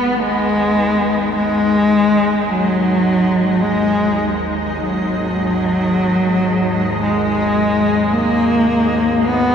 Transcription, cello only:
0, 0, Header, 1, 2, 480
1, 0, Start_track
1, 0, Tempo, 500000
1, 9162, End_track
2, 0, Start_track
2, 0, Title_t, "Cello"
2, 0, Program_c, 0, 42
2, 0, Note_on_c, 0, 59, 100
2, 197, Note_on_c, 0, 56, 106
2, 211, Note_off_c, 0, 59, 0
2, 1287, Note_off_c, 0, 56, 0
2, 1300, Note_on_c, 0, 56, 103
2, 2397, Note_on_c, 0, 54, 93
2, 2411, Note_off_c, 0, 56, 0
2, 3475, Note_on_c, 0, 56, 93
2, 3490, Note_off_c, 0, 54, 0
2, 4285, Note_off_c, 0, 56, 0
2, 4568, Note_on_c, 0, 54, 100
2, 6695, Note_off_c, 0, 54, 0
2, 6735, Note_on_c, 0, 56, 91
2, 7802, Note_on_c, 0, 58, 100
2, 7816, Note_off_c, 0, 56, 0
2, 8892, Note_on_c, 0, 59, 108
2, 8906, Note_off_c, 0, 58, 0
2, 9162, Note_off_c, 0, 59, 0
2, 9162, End_track
0, 0, End_of_file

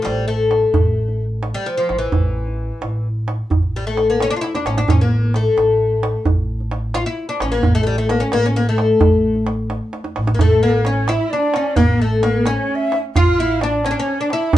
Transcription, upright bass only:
0, 0, Header, 1, 2, 480
1, 0, Start_track
1, 0, Tempo, 459770
1, 775, Time_signature, 6, 3, 24, 8
1, 15217, End_track
2, 0, Start_track
2, 0, Title_t, "Upright bass"
2, 0, Program_c, 0, 32
2, 58, Note_on_c, 0, 33, 80
2, 658, Note_off_c, 0, 33, 0
2, 776, Note_on_c, 0, 33, 77
2, 1577, Note_off_c, 0, 33, 0
2, 1977, Note_on_c, 0, 33, 74
2, 2176, Note_off_c, 0, 33, 0
2, 2215, Note_on_c, 0, 33, 86
2, 2815, Note_off_c, 0, 33, 0
2, 2938, Note_on_c, 0, 33, 82
2, 3537, Note_off_c, 0, 33, 0
2, 3656, Note_on_c, 0, 33, 79
2, 4456, Note_off_c, 0, 33, 0
2, 4855, Note_on_c, 0, 33, 75
2, 5054, Note_off_c, 0, 33, 0
2, 5092, Note_on_c, 0, 33, 94
2, 5693, Note_off_c, 0, 33, 0
2, 5813, Note_on_c, 0, 33, 81
2, 6413, Note_off_c, 0, 33, 0
2, 6537, Note_on_c, 0, 33, 84
2, 7336, Note_off_c, 0, 33, 0
2, 7730, Note_on_c, 0, 33, 91
2, 7930, Note_off_c, 0, 33, 0
2, 7976, Note_on_c, 0, 33, 95
2, 8575, Note_off_c, 0, 33, 0
2, 8692, Note_on_c, 0, 33, 89
2, 9293, Note_off_c, 0, 33, 0
2, 9407, Note_on_c, 0, 33, 80
2, 10211, Note_off_c, 0, 33, 0
2, 10615, Note_on_c, 0, 33, 82
2, 10814, Note_off_c, 0, 33, 0
2, 10850, Note_on_c, 0, 33, 84
2, 11653, Note_off_c, 0, 33, 0
2, 12290, Note_on_c, 0, 33, 79
2, 13094, Note_off_c, 0, 33, 0
2, 13740, Note_on_c, 0, 33, 79
2, 14541, Note_off_c, 0, 33, 0
2, 15179, Note_on_c, 0, 33, 85
2, 15217, Note_off_c, 0, 33, 0
2, 15217, End_track
0, 0, End_of_file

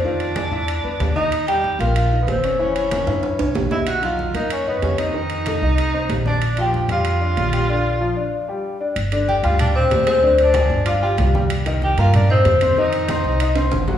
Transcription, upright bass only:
0, 0, Header, 1, 2, 480
1, 0, Start_track
1, 0, Tempo, 317965
1, 78, Time_signature, 4, 2, 24, 8
1, 21095, End_track
2, 0, Start_track
2, 0, Title_t, "Upright bass"
2, 0, Program_c, 0, 32
2, 0, Note_on_c, 0, 41, 84
2, 710, Note_off_c, 0, 41, 0
2, 778, Note_on_c, 0, 40, 86
2, 1234, Note_off_c, 0, 40, 0
2, 1269, Note_on_c, 0, 40, 72
2, 1496, Note_off_c, 0, 40, 0
2, 1505, Note_on_c, 0, 39, 81
2, 2628, Note_off_c, 0, 39, 0
2, 2703, Note_on_c, 0, 34, 90
2, 3381, Note_off_c, 0, 34, 0
2, 3429, Note_on_c, 0, 30, 77
2, 4551, Note_off_c, 0, 30, 0
2, 4631, Note_on_c, 0, 42, 84
2, 5082, Note_off_c, 0, 42, 0
2, 5117, Note_on_c, 0, 36, 67
2, 5342, Note_off_c, 0, 36, 0
2, 5355, Note_on_c, 0, 35, 79
2, 6476, Note_off_c, 0, 35, 0
2, 6555, Note_on_c, 0, 42, 84
2, 7230, Note_off_c, 0, 42, 0
2, 7282, Note_on_c, 0, 41, 81
2, 8401, Note_off_c, 0, 41, 0
2, 8475, Note_on_c, 0, 36, 77
2, 9151, Note_off_c, 0, 36, 0
2, 9193, Note_on_c, 0, 34, 80
2, 10317, Note_off_c, 0, 34, 0
2, 10394, Note_on_c, 0, 41, 93
2, 11071, Note_off_c, 0, 41, 0
2, 11125, Note_on_c, 0, 34, 74
2, 12244, Note_off_c, 0, 34, 0
2, 13525, Note_on_c, 0, 31, 91
2, 14196, Note_off_c, 0, 31, 0
2, 14240, Note_on_c, 0, 38, 87
2, 14913, Note_off_c, 0, 38, 0
2, 14953, Note_on_c, 0, 38, 87
2, 16075, Note_off_c, 0, 38, 0
2, 16150, Note_on_c, 0, 31, 96
2, 16826, Note_off_c, 0, 31, 0
2, 16870, Note_on_c, 0, 36, 94
2, 17992, Note_off_c, 0, 36, 0
2, 18074, Note_on_c, 0, 43, 86
2, 18747, Note_off_c, 0, 43, 0
2, 18792, Note_on_c, 0, 41, 86
2, 19910, Note_off_c, 0, 41, 0
2, 19988, Note_on_c, 0, 36, 82
2, 20662, Note_off_c, 0, 36, 0
2, 20706, Note_on_c, 0, 31, 84
2, 21095, Note_off_c, 0, 31, 0
2, 21095, End_track
0, 0, End_of_file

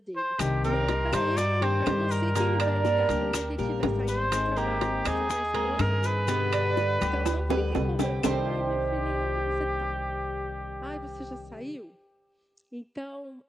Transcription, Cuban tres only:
0, 0, Header, 1, 2, 480
1, 0, Start_track
1, 0, Key_signature, -3, "minor"
1, 0, Tempo, 489396
1, 388, Time_signature, 4, 2, 24, 8
1, 13165, End_track
2, 0, Start_track
2, 0, Title_t, "Cuban tres"
2, 0, Program_c, 0, 25
2, 632, Note_on_c, 0, 60, 86
2, 1096, Note_off_c, 0, 60, 0
2, 1111, Note_on_c, 0, 63, 58
2, 1576, Note_off_c, 0, 63, 0
2, 1590, Note_on_c, 0, 60, 86
2, 1823, Note_off_c, 0, 60, 0
2, 1835, Note_on_c, 0, 67, 69
2, 2299, Note_off_c, 0, 67, 0
2, 2314, Note_on_c, 0, 58, 75
2, 2546, Note_off_c, 0, 58, 0
2, 2556, Note_on_c, 0, 62, 71
2, 3021, Note_off_c, 0, 62, 0
2, 3036, Note_on_c, 0, 67, 62
2, 3502, Note_off_c, 0, 67, 0
2, 3517, Note_on_c, 0, 70, 69
2, 3983, Note_off_c, 0, 70, 0
2, 4478, Note_on_c, 0, 58, 76
2, 4945, Note_off_c, 0, 58, 0
2, 4963, Note_on_c, 0, 63, 61
2, 5428, Note_off_c, 0, 63, 0
2, 5442, Note_on_c, 0, 58, 80
2, 5675, Note_off_c, 0, 58, 0
2, 5683, Note_on_c, 0, 68, 64
2, 6149, Note_off_c, 0, 68, 0
2, 6165, Note_on_c, 0, 59, 74
2, 6397, Note_off_c, 0, 59, 0
2, 6405, Note_on_c, 0, 62, 77
2, 6871, Note_off_c, 0, 62, 0
2, 6886, Note_on_c, 0, 67, 66
2, 7351, Note_off_c, 0, 67, 0
2, 7362, Note_on_c, 0, 71, 78
2, 7829, Note_off_c, 0, 71, 0
2, 7841, Note_on_c, 0, 67, 64
2, 8070, Note_off_c, 0, 67, 0
2, 8078, Note_on_c, 0, 60, 81
2, 8082, Note_on_c, 0, 67, 76
2, 8087, Note_on_c, 0, 72, 97
2, 11265, Note_off_c, 0, 60, 0
2, 11269, Note_off_c, 0, 67, 0
2, 11274, Note_off_c, 0, 72, 0
2, 13165, End_track
0, 0, End_of_file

